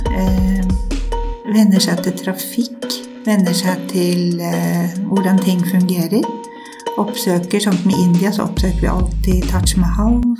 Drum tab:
CC |------------------------------------------------|------------------------------------------------|------------------------------------------------|------------------------------------------------|
HH |x-----------x-x-x-o-----x-----x-----------------|x-----x-----x-----x-----x-----x-----x-----x-x-x-|x-----------x-----x-----x-----x--x--x-----x-----|x-----x-----x-----x-----x-----x-----x-----x-x-x-|
SD |------------------------o-----------------------|------------------------------------------------|------------------------------------------------|------------------------------------------------|
BD |o-----o--o--------o-----------------------------|------------------------------------------------|------------------------------------------------|------------------------------------------------|

CC |------------------------------------------------|x-----------------------------------------------|
HH |x-----------x-x-x-x-----x-----x-----x-----x--x--|------------------------------------------------|
SD |------------------------o-----------o-----------|------------------------o-----------------------|
BD |------------------------------------------------|o-----------o--------o--------o-----------------|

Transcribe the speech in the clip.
Eh, venner seg til trafikk, venner seg til eh, hvordan ting fungerer. Oppsøker, sånn som i India, så oppsøker vi alltid Taj Mahal.